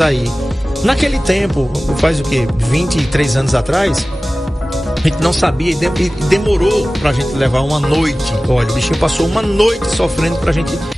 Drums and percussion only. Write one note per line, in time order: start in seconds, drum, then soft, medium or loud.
0.01 kick loud
0.01 snare loud
0.15 high conga medium
0.26 open hi-hat loud
0.51 kick loud
0.64 low conga medium
0.76 open hi-hat loud
0.76 high conga medium
1.00 kick loud
1.00 snare loud
1.25 open hi-hat loud
1.38 high conga medium
1.38 low conga medium
1.50 kick loud
1.75 open hi-hat loud
1.99 kick loud
1.99 snare loud
2.13 high conga loud
2.24 open hi-hat loud
2.49 kick loud
2.63 low conga medium
2.74 open hi-hat loud
2.74 high conga medium
2.98 kick loud
2.98 snare loud
3.24 open hi-hat loud
3.37 high conga medium
3.37 low conga medium
3.48 kick loud
3.73 open hi-hat loud
3.98 kick loud
3.98 snare loud
4.11 high conga medium
4.23 open hi-hat loud
4.48 kick loud
4.61 low conga medium
4.72 open hi-hat loud
4.72 high conga medium
4.97 kick loud
4.97 snare loud
5.22 open hi-hat loud
5.35 high conga medium
5.35 low conga medium
5.47 kick loud
5.72 open hi-hat loud
5.96 kick loud
5.96 snare loud
6.09 high conga medium
6.21 open hi-hat loud
6.46 kick loud
6.59 low conga medium
6.71 open hi-hat loud
6.71 high conga medium
6.95 kick loud
6.95 snare loud
7.20 open hi-hat loud
7.34 high conga medium
7.34 low conga medium
7.45 kick loud
7.45 tambourine soft
7.70 open hi-hat loud
7.70 tambourine medium
7.83 tambourine soft
7.83 high woodblock medium
7.94 kick loud
7.94 snare loud
7.94 tambourine soft
8.08 high conga medium
8.19 open hi-hat loud
8.19 tambourine medium
8.34 tambourine soft
8.44 kick loud
8.44 tambourine soft
8.58 low conga medium
8.69 open hi-hat loud
8.69 tambourine medium
8.69 high conga medium
8.69 high woodblock medium
8.83 tambourine soft
8.93 kick loud
8.93 snare loud
8.93 tambourine soft
9.08 tambourine soft
9.19 open hi-hat loud
9.19 tambourine medium
9.32 tambourine soft
9.32 high conga medium
9.32 low conga medium
9.43 kick loud
9.43 tambourine soft
9.68 open hi-hat loud
9.68 tambourine medium
9.82 tambourine soft
9.82 high woodblock medium
9.92 kick loud
9.92 snare loud
9.92 tambourine soft
10.06 high conga medium
10.18 open hi-hat loud
10.18 tambourine medium
10.32 tambourine soft
10.43 kick loud
10.43 tambourine soft
10.56 low conga medium
10.67 open hi-hat loud
10.67 tambourine medium
10.67 high conga medium
10.67 high woodblock medium
10.82 tambourine soft